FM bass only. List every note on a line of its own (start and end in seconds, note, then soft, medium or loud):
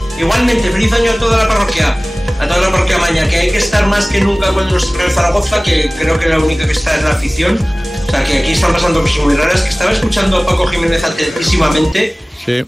0.23 0.52 F1 medium
0.58 0.89 F1 medium
0.96 1.11 D#1 medium
1.20 1.35 F1 medium
1.44 1.73 F1 medium
1.80 1.88 F1 loud
2.17 2.46 F1 medium
2.52 2.82 F1 medium
2.89 3.05 D#1 medium
3.14 3.29 F1 medium
3.38 3.67 F1 medium
3.73 3.82 C2 loud
4.10 4.40 C2 medium
4.46 4.76 C2 medium
4.83 4.98 A#1 medium
5.07 5.23 C2 medium
5.31 5.60 C2 medium
5.67 5.75 C2 loud
6.04 6.33 C2 medium
6.39 6.70 C2 medium
6.76 6.92 A#1 medium
7.00 7.16 C2 medium
7.25 7.54 C2 medium
7.60 7.69 F1 loud
7.97 8.27 F1 medium
8.33 8.63 F1 medium
8.70 8.86 D#1 medium
8.94 9.10 F1 medium
9.18 9.48 F1 medium
9.54 9.62 F1 loud
9.91 10.20 F1 medium
10.26 10.57 F1 medium
10.64 10.79 D#1 medium
10.88 10.99 F1 medium
11.47 11.56 C2 loud
11.84 11.92 C2 medium